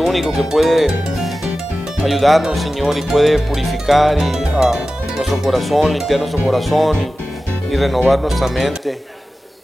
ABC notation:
X:1
M:4/4
L:1/8
Q:"Swing" 1/4=219
K:Gmix
V:1 name="Steel-string acoustic guitar"
e ^f g a ^a =a g f | f A d f e d (3e f e | d c B _B (3^G =B d f e | d g f _e =e G B e |
^f e d B (3c B c d c | B c d f4- f | z8 | z4 B d e z |]
V:2 name="Steel-string acoustic guitar"
[^C,E,^A,^CG] z [C,E,A,CG] z [C,E,A,CG] z [C,E,A,CG] [A,CG] | [D,F,B,DG] z [D,F,B,DG] z [D,F,B,DG] z [D,F,B,DG] [B,DG] | [B,,F,A,DA] z [B,,F,A,DA] z [E,B,D^G] z [E,B,DG] [B,DG] | [E,G,CEA] z [E,G,CEA] z [E,G,CEA] z [E,G,CEA] [CEA] |
[D,A,C^FA] z [D,A,CFA] z [D,A,CFA] z [D,A,CFA] [CFA] | [D,F,B,DG] z [D,F,B,DG] z [E,B,D^G] z [E,B,DG] [B,DG] | [E,G,CEA] z [E,G,CEA] z [D,A,C^FA] z [D,A,CFA] [CFA] | [D,F,B,DG] z [D,F,B,DG] z [D,F,B,DG] z [D,F,B,DG] [B,DG] |]
V:3 name="Upright bass" clef=bass
^C,,2 _E,,2 =E,,2 ^F,,2 | G,,2 E,,2 F,, z G,,2 | F,,2 D,,2 E,,2 B,,,2 | A,,,2 G,,,2 A,,,2 E,,2 |
D,,2 C,,2 E,,2 ^F,,2 | G,,2 F,,2 E,,2 ^G,,2 | A,,2 G,, z D,,2 ^F,,2 | D,,2 C,,2 B,,,2 E,,2 |]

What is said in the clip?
único que puede ayudarnos, Señor, y puede purificar y, a nuestro corazón, limpiar nuestro corazón y, y renovar nuestra mente.